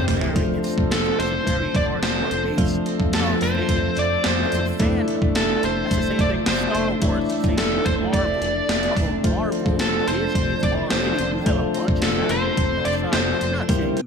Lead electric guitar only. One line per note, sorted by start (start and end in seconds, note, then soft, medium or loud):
0.92 1.17 A4 medium
1.20 1.76 C5 medium
1.76 1.83 D5 loud
2.03 2.42 C5 medium
3.15 3.22 A4 medium
3.43 3.99 C5 medium
3.99 4.26 D5 medium
4.26 4.64 C5 medium
5.36 5.64 A4 medium
5.65 6.21 C5 medium
6.21 6.28 D5 loud
6.48 6.86 C5 medium
7.58 7.85 A4 medium
7.86 7.93 C5 medium
8.13 8.93 D5 loud
9.81 10.08 A4 medium
10.08 10.65 C5 medium
10.64 10.71 D5 loud
10.91 11.30 C5 medium
12.04 12.30 A4 medium
12.30 12.87 C5 medium
12.85 12.93 D5 loud
13.13 13.52 C5 medium